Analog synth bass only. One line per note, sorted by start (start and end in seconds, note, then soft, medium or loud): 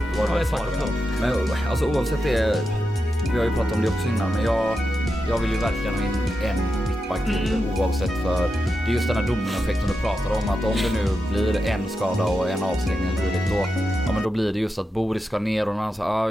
0.00 0.52 B1 medium
0.57 0.82 F#1 loud
0.86 1.29 G#1 loud
1.34 1.95 C#2 medium
1.93 2.37 G#1 medium
2.36 2.50 D#2 medium
2.54 2.98 G#2 medium
2.96 3.22 D#2 loud
3.26 3.68 C#2 loud
3.74 4.35 F#2 medium
4.34 4.44 C#2 medium
4.76 5.33 C#2 medium
5.36 5.62 G#1 loud
5.66 6.08 F#1 loud
6.13 6.75 B1 medium
6.74 6.84 F#1 medium
7.16 7.72 F#1 medium
7.76 8.02 C#2 loud
8.06 8.48 B1 loud
8.54 9.15 D#2 medium
9.14 9.24 B1 medium
9.57 10.13 B1 medium
10.17 10.42 F#1 loud
10.46 10.89 G#1 loud
10.93 11.55 C#2 medium
11.54 11.64 G#1 medium
12.14 12.24 G#2 medium
12.73 12.84 B1 medium
12.86 13.29 C#2 loud
13.33 13.95 F#2 medium
13.93 14.04 C#2 loud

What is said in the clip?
Var det Ja, ett par, då. Men alltså oavsett det. Vi har ju pratat om det också innan men jag... Jag vill ju verkligen ha in en mittback till Mm. oavsett för Det är just den här dominoeffekten du pratar om att om det nu blir en skada och en avstängning eller dylikt då Ja men då blir det just att Boris ska ner och någon annan säger ah,